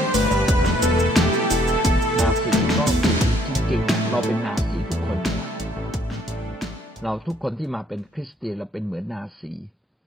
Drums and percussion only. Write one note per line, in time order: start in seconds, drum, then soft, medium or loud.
0.14 open hi-hat medium
0.14 shaker medium
0.31 shaker soft
0.48 kick loud
0.48 closed hi-hat loud
0.48 shaker soft
0.65 snare soft
0.65 shaker soft
0.82 closed hi-hat medium
0.82 shaker medium
0.99 shaker soft
1.16 snare loud
1.16 closed hi-hat loud
1.16 shaker soft
1.33 shaker soft
1.51 open hi-hat medium
1.51 shaker medium
1.68 shaker soft
1.85 kick loud
1.85 closed hi-hat loud
1.85 shaker soft
2.02 shaker soft
2.19 kick medium
2.19 closed hi-hat medium
2.19 shaker medium
2.36 shaker soft
2.53 snare medium
2.53 closed hi-hat loud
2.53 shaker soft
2.70 snare medium
2.70 shaker soft
2.87 kick medium
2.87 open hi-hat medium
2.87 shaker medium
3.04 snare medium
3.04 shaker soft
3.21 kick loud
3.21 closed hi-hat loud
3.55 closed hi-hat medium
3.89 snare loud
3.89 closed hi-hat loud
4.23 closed hi-hat medium
4.57 kick loud
4.57 closed hi-hat loud
4.92 closed hi-hat medium
5.26 snare loud
5.26 closed hi-hat medium
5.60 closed hi-hat medium
5.94 kick loud
5.94 closed hi-hat medium
6.11 snare soft
6.28 closed hi-hat medium
6.62 snare loud
6.62 closed hi-hat medium
6.96 closed hi-hat medium
7.30 kick loud
7.30 closed hi-hat medium
7.64 closed hi-hat medium
7.98 snare loud
7.98 closed hi-hat loud
8.32 kick medium
8.32 closed hi-hat medium